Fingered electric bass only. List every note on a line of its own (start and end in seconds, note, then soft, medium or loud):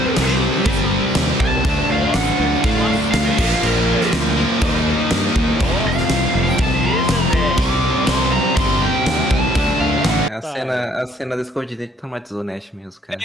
0.18 0.48 C2 medium
0.66 0.96 G1 medium
1.16 1.31 D#2 medium
1.40 1.65 C2 medium
1.65 1.80 D2 loud
1.90 2.05 D2 medium
2.15 2.30 A1 medium
2.39 2.55 D2 loud
2.64 2.95 A2 loud
3.14 3.29 D2 medium
3.38 3.54 A#1 medium
3.63 3.94 A#1 medium
4.13 4.43 D2 medium
4.61 4.92 D#2 medium
5.11 5.27 G2 loud
5.36 5.51 D#2 medium
5.61 5.76 F1 loud
5.85 6.01 F1 medium
6.10 6.25 C2 medium
6.35 6.50 F1 medium
6.59 6.89 C2 medium
7.09 7.24 F1 loud
7.33 7.48 F2 medium
7.58 7.88 C2 loud
8.07 8.38 C2 medium
8.56 8.87 G1 loud
9.06 9.21 D#2 loud
9.31 9.46 C2 medium
9.56 9.71 D2 loud
9.80 9.95 D2 medium
10.04 10.20 A1 loud